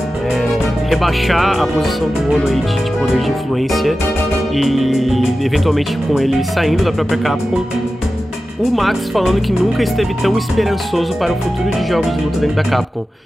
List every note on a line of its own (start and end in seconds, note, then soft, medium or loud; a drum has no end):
0.00 0.13 A#3 medium
0.00 0.14 F#4 medium
0.00 0.13 A#4 medium
0.14 0.57 A#1 medium
0.14 0.27 G#3 medium
0.14 0.31 B3 medium
0.14 0.28 G#4 medium
0.14 0.31 G#4 medium
0.14 0.27 A#4 medium
0.14 0.31 B4 medium
0.14 high conga soft
0.14 high timbale medium
0.14 maracas soft
0.29 0.42 G#3 medium
0.29 0.45 C#4 medium
0.29 0.42 G#4 medium
0.29 0.43 A#4 medium
0.29 0.45 A#4 medium
0.29 0.45 C#5 loud
0.29 high bongo medium
0.29 high conga soft
0.29 low conga medium
0.29 high timbale loud
0.29 claves medium
0.29 maracas medium
0.45 0.71 G#3 medium
0.45 0.53 C#4 medium
0.45 0.71 G#4 medium
0.45 0.53 A#4 medium
0.45 0.72 A#4 medium
0.45 0.53 C#5 loud
0.45 high conga soft
0.45 low conga medium
0.45 maracas soft
0.60 1.32 B1 medium
0.60 0.69 D#4 medium
0.60 0.68 A#4 medium
0.60 0.69 D#5 medium
0.60 high bongo medium
0.60 low bongo medium
0.60 high conga medium
0.60 high timbale medium
0.60 low timbale medium
0.60 maracas medium
0.76 1.02 D#3 medium
0.76 1.02 D#4 loud
0.76 1.02 D#5 medium
0.76 high conga soft
0.76 maracas soft
0.91 high bongo medium
0.91 high conga soft
0.91 high timbale medium
0.91 claves medium
0.91 maracas medium
1.07 1.32 F#3 medium
1.07 1.36 B3 medium
1.07 1.33 F#4 medium
1.07 1.37 G#4 medium
1.07 1.33 B4 medium
1.07 1.36 B4 medium
1.07 high bongo soft
1.07 high conga soft
1.07 high timbale medium
1.07 maracas soft
1.22 high bongo medium
1.22 high conga medium
1.22 low timbale medium
1.22 maracas medium
1.38 1.67 F#2 medium
1.38 1.63 F#3 medium
1.38 1.54 C#4 medium
1.38 1.63 F#4 medium
1.38 1.55 A#4 medium
1.38 1.64 B4 medium
1.38 1.54 C#5 medium
1.38 high conga soft
1.38 high timbale loud
1.38 claves medium
1.38 maracas soft
1.54 1.69 D#4 medium
1.54 1.69 B4 medium
1.54 1.69 D#5 medium
1.54 high bongo medium
1.54 high conga soft
1.54 high timbale medium
1.54 maracas medium
1.69 1.84 D#2 medium
1.69 1.82 D#3 medium
1.69 1.82 D#4 medium
1.69 1.85 D#4 medium
1.69 1.84 B4 medium
1.69 1.82 D#5 medium
1.69 1.85 D#5 medium
1.69 high bongo soft
1.69 high conga soft
1.69 high timbale medium
1.69 maracas soft
1.84 2.56 C#2 medium
1.84 2.10 F#3 medium
1.84 2.10 F#4 medium
1.84 1.94 F#4 medium
1.84 2.10 B4 medium
1.84 1.93 D#5 medium
1.84 1.94 F#5 loud
1.84 high bongo medium
1.84 low bongo medium
1.84 high conga medium
1.84 high timbale loud
1.84 low timbale medium
1.84 claves medium
1.84 maracas medium
2.00 high conga medium
2.00 maracas soft
2.15 2.28 E3 medium
2.15 2.28 E4 medium
2.15 2.28 E5 medium
2.15 high bongo medium
2.15 high timbale medium
2.15 maracas medium
2.30 2.57 E3 medium
2.30 2.61 F#3 medium
2.30 2.57 C#4 medium
2.30 2.60 D#4 medium
2.30 2.61 F#4 medium
2.30 2.57 C#5 medium
2.30 high conga soft
2.30 high timbale medium
2.30 claves medium
2.30 maracas soft
2.46 high bongo medium
2.46 high conga loud
2.46 low timbale medium
2.46 maracas medium
2.62 3.05 G#1 medium
2.62 2.75 G#3 medium
2.62 2.91 G#3 medium
2.62 2.91 E4 medium
2.62 2.75 G#4 medium
2.62 2.91 G#4 medium
2.62 2.75 B4 medium
2.62 high conga soft
2.62 high timbale medium
2.62 maracas soft
2.77 2.91 G#3 medium
2.77 2.91 G#4 medium
2.77 2.91 B4 medium
2.77 high bongo medium
2.77 high conga soft
2.77 low conga medium
2.77 high timbale loud
2.77 claves medium
2.77 maracas medium
2.92 3.19 G#3 medium
2.92 3.24 B3 loud
2.92 3.19 G#4 medium
2.92 3.24 G#4 medium
2.92 3.19 B4 medium
2.92 3.24 B4 loud
2.92 high conga soft
2.92 maracas soft
3.08 3.37 D#2 medium
3.08 high bongo medium
3.08 low bongo medium
3.08 high conga medium
3.08 high timbale medium
3.08 low timbale medium
3.08 maracas medium
3.23 3.36 D#3 medium
3.23 3.39 G3 medium
3.23 3.37 D#4 medium
3.23 3.39 D#4 medium
3.23 3.39 G4 medium
3.23 3.37 D#5 medium
3.23 high conga soft
3.23 maracas soft
3.69 3.81 D#2 medium
3.69 3.80 D#4 loud
3.69 3.78 D#4 loud
3.69 3.77 G4 medium
3.69 3.80 G4 loud
3.69 3.78 A#4 medium
3.69 3.80 A#4 loud
3.69 3.78 D#5 loud
3.69 high bongo medium
3.69 high conga loud
3.69 high timbale loud
3.69 claves loud
3.69 maracas medium
4.00 4.12 D#2 loud
4.00 4.11 D#4 loud
4.00 4.09 D#4 loud
4.00 4.08 G4 loud
4.00 4.11 G4 medium
4.00 4.11 A#4 loud
4.00 4.08 A#4 loud
4.00 4.09 D#5 loud
4.00 high bongo medium
4.00 high conga loud
4.00 high timbale loud
4.00 claves loud
4.00 maracas loud
4.15 4.27 D#2 medium
4.15 4.25 D#4 loud
4.15 4.27 D#4 medium
4.15 4.27 G4 loud
4.15 4.25 G4 medium
4.15 4.24 A#4 loud
4.15 4.27 A#4 medium
4.15 4.25 D#5 loud
4.15 high bongo loud
4.15 high conga loud
4.15 high timbale loud
4.15 claves loud
4.15 maracas medium
4.31 4.43 D#2 loud
4.31 4.38 D#4 medium
4.31 4.41 D#4 loud
4.31 4.39 G4 loud
4.31 4.41 G4 loud
4.31 4.39 A#4 loud
4.31 4.42 A#4 medium
4.31 4.38 D#5 loud
4.31 high bongo loud
4.31 high conga loud
4.31 high timbale loud
4.31 claves loud
4.31 maracas loud
4.62 5.08 F#3 medium
4.62 5.09 A#3 soft
4.62 5.09 B3 medium
4.62 high bongo medium
4.62 high conga soft
4.62 high timbale medium
4.62 maracas medium
4.77 5.07 D#5 medium
4.77 high conga soft
4.77 high timbale medium
4.77 claves medium
4.77 maracas soft
4.92 high bongo medium
4.92 high conga medium
4.92 low timbale medium
4.92 maracas medium
5.08 5.52 G#2 medium
5.08 5.23 F#3 soft
5.08 5.24 A#3 soft
5.08 5.24 B3 medium
5.08 5.24 G#5 medium
5.08 high conga soft
5.08 high timbale medium
5.08 maracas soft
5.23 5.68 F#5 medium
5.23 high bongo medium
5.23 high conga soft
5.23 low conga medium
5.23 high timbale medium
5.23 claves medium
5.23 maracas medium
5.40 high conga soft
5.40 low conga medium
5.40 maracas soft
5.55 6.27 F#2 medium
5.55 high bongo medium
5.55 low bongo medium
5.55 high conga medium
5.55 high timbale medium
5.55 low timbale medium
5.55 maracas medium
5.71 high conga soft
5.71 maracas soft
5.86 6.07 E3 medium
5.86 6.07 G#3 soft
5.86 6.07 A#3 medium
5.86 high bongo medium
5.86 high conga soft
5.86 high timbale medium
5.86 claves medium
5.86 maracas medium
6.01 6.30 C#5 medium
6.01 high bongo soft
6.01 high conga soft
6.01 high timbale medium
6.01 maracas soft
6.16 high bongo medium
6.16 high conga medium
6.16 low timbale medium
6.16 maracas medium
6.32 6.75 F#2 medium
6.32 6.47 F#5 loud
6.32 high bongo soft
6.32 high conga soft
6.32 high timbale loud
6.32 claves medium
6.32 maracas soft
6.47 6.91 E5 medium
6.47 high bongo medium
6.47 high conga soft
6.47 high timbale medium
6.47 maracas medium
6.63 6.77 E3 medium
6.63 6.77 G#3 soft
6.63 6.78 A#3 medium
6.63 high bongo soft
6.63 high conga soft
6.63 high timbale medium
6.63 maracas soft
6.78 7.50 G#2 medium
6.78 high bongo medium
6.78 low bongo medium
6.78 high conga medium
6.78 high timbale medium
6.78 low timbale medium
6.78 claves medium
6.78 maracas medium
6.93 high conga medium
6.93 maracas soft
7.09 7.70 F#3 medium
7.09 7.70 A#3 medium
7.09 7.70 B3 medium
7.09 high bongo medium
7.09 high conga soft
7.09 high timbale medium
7.09 maracas medium
7.24 7.54 F#5 medium
7.24 high conga soft
7.24 high timbale medium
7.24 claves medium
7.24 maracas soft
7.39 high bongo medium
7.39 high conga medium
7.39 low timbale medium
7.39 maracas medium
7.55 7.99 B2 medium
7.55 7.71 B5 loud
7.55 high conga soft
7.55 high timbale medium
7.55 maracas soft
7.71 7.85 F#3 soft
7.71 7.85 A#3 soft
7.71 7.86 B3 medium
7.71 8.15 F#5 medium
7.71 high bongo medium
7.71 high conga soft
7.71 low conga medium
7.71 high timbale loud
7.71 claves medium
7.71 maracas medium
7.86 high conga soft
7.86 maracas soft
8.01 8.74 D#2 medium
8.01 high bongo medium
8.01 low bongo medium
8.01 high conga medium
8.01 high timbale medium
8.01 low timbale medium
8.01 maracas medium
8.17 high conga soft
8.17 maracas soft
8.33 high bongo medium
8.33 high conga soft
8.33 high timbale medium
8.33 claves medium
8.33 maracas medium
8.48 high bongo soft
8.48 high conga soft
8.48 high timbale medium
8.48 maracas soft
8.63 high bongo medium
8.63 high conga medium
8.63 low timbale medium
8.63 maracas medium
8.79 9.22 A#1 medium
8.79 9.23 G3 medium
8.79 9.23 A#3 soft
8.79 9.24 C#4 medium
8.79 high bongo soft
8.79 high timbale loud
8.79 claves medium
8.79 maracas soft
8.94 high bongo medium
8.94 high conga soft
8.94 high timbale medium
8.94 maracas medium
9.10 high bongo soft
9.10 high conga soft
9.10 high timbale medium
9.10 maracas soft
9.25 9.97 B1 loud
9.25 high bongo medium
9.25 low bongo medium
9.25 high conga medium
9.25 high timbale loud
9.25 low timbale medium
9.25 claves medium
9.25 maracas medium
9.41 high conga medium
9.41 maracas soft
9.56 10.18 D#3 medium
9.56 10.19 A#3 soft
9.56 10.19 C#4 medium
9.56 high bongo medium
9.56 high conga soft
9.56 high timbale medium
9.56 maracas medium
9.72 9.88 D#5 medium
9.72 high conga soft
9.72 high timbale medium
9.72 claves medium
9.72 maracas soft
9.87 10.03 F#5 medium
9.87 high bongo medium
9.87 high conga loud
9.87 low timbale medium
9.87 maracas medium
10.03 10.46 B2 medium
10.03 10.19 A#5 loud
10.03 high conga soft
10.03 high timbale medium
10.03 maracas soft
10.18 10.33 D#3 soft
10.18 10.33 A#3 soft
10.18 10.33 C#4 medium
10.18 10.34 B5 medium
10.18 high bongo medium
10.18 high conga soft
10.18 low conga medium
10.18 high timbale loud
10.18 claves medium
10.18 maracas medium
10.34 10.49 C#6 loud
10.34 high conga soft
10.34 maracas soft
10.49 11.21 E2 medium
10.49 10.65 A#5 medium
10.49 high bongo medium
10.49 low bongo medium
10.49 high conga medium
10.49 high timbale medium
10.49 low timbale medium
10.49 maracas medium
10.64 10.80 G5 medium
10.64 high conga soft
10.64 maracas soft
10.80 10.96 G#5 loud
10.80 high bongo medium
10.80 high conga soft
10.80 high timbale medium
10.80 claves medium
10.80 maracas medium
10.95 11.11 B4 medium
10.95 high bongo soft
10.95 high conga soft
10.95 high timbale medium
10.95 maracas soft
11.11 11.26 D#5 medium
11.11 high bongo medium
11.11 high conga medium
11.11 low timbale medium
11.11 maracas medium
11.26 11.69 B1 medium
11.26 11.70 F#3 medium
11.26 11.71 G#3 medium
11.26 11.71 D#4 medium
11.26 11.41 F#5 medium
11.26 high bongo soft
11.26 high conga soft
11.26 high timbale medium
11.26 claves medium
11.26 maracas soft
11.41 11.57 G#5 loud
11.41 high bongo medium
11.41 high conga soft
11.41 high timbale medium
11.41 maracas medium
11.57 11.73 F#5 medium
11.57 high bongo soft
11.57 high timbale medium
11.57 maracas soft
11.72 12.44 C#2 medium
11.72 11.88 E5 medium
11.72 high bongo medium
11.72 low bongo medium
11.72 high conga medium
11.72 high timbale loud
11.72 low timbale medium
11.72 claves medium
11.72 maracas medium
11.88 12.03 D#5 medium
11.88 high conga medium
11.88 maracas soft
12.03 12.47 F3 medium
12.03 12.47 B3 medium
12.03 12.48 D#4 medium
12.03 12.85 F5 medium
12.03 high bongo medium
12.03 high conga soft
12.03 high timbale medium
12.03 maracas medium
12.18 high conga soft
12.18 high timbale medium
12.18 claves medium
12.18 maracas soft
12.34 high bongo medium
12.34 high conga loud
12.34 low timbale medium
12.34 maracas medium
12.49 12.85 G#1 medium
12.49 high conga soft
12.49 high timbale medium
12.49 maracas soft
12.64 12.79 F3 soft
12.64 12.79 B3 soft
12.64 12.79 D#4 soft
12.64 high bongo medium
12.64 high conga soft
12.64 low conga medium
12.64 high timbale loud
12.64 claves medium
12.64 maracas medium
12.81 high conga soft
12.81 maracas soft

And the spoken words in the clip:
é, rebaixar a posição do ONU aí de, de poder de influência e, eventualmente, com ele saindo da própria Capcom, o Max falando que nunca esteve tão esperançoso para o futuro de jogos de luta dentro da Capcom.